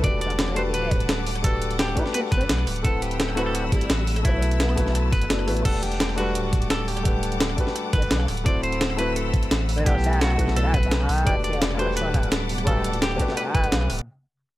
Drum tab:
CC |----------------|----------------|----------------|----------------|
HH |x-xxx-x-x-xxx-ox|x-xxx-x-x-xxx-ox|x-xxx-x-x-xxx-ox|x-xxx-x-x-xxx-ox|
SD |----or------o--r|----or-or---orr-|----or------o--r|----or-or---orr-|
BD |o---------o-----|o-----o---o-----|o---------o-----|o-----o---o-----|

CC |x---------------|----------------|----------------|----------------|
HH |x-xxx-x-x-xxx-ox|x-xxx-x-x-xxx-ox|x-xxx-x-x-xxx-ox|x-xxx-x-x-xxx-ox|
SD |----or------o--r|----or-or---orr-|----or------o--r|----or-or---orr-|
BD |o---------o-----|o-----o---o-----|o---------o-----|o-----o---o-----|

CC |----------------|----------------|
HH |x-xxx-x-x-xxx-ox|x-xxx-x-x-xxx-o-|
SD |----or------o--r|----or-or---orr-|
BD |o---------o-----|o-----o---o-----|